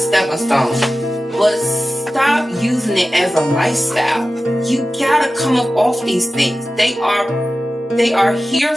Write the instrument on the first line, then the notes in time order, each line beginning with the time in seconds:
steel-string acoustic guitar
Already playing: C3 A#3 E4 A#4
0.38 A#3
0.71 C3 A#3
1.02 E4
1.33 A#4
1.61 C3 E4
2.26 A#3
2.56 C3 A#3
2.89 E4
3.19 G4
3.36 A#4
3.50 C3 E4
4.14 A#3
4.45 C3 A#3
4.77 E4
5.08 A#4
5.39 C3 E4
6.01 A#3
6.33 C3 A#3
6.65 E4
6.96 A#4
7.28 C3 E4
7.90 A#3
8.21 C3 A#3
8.53 E4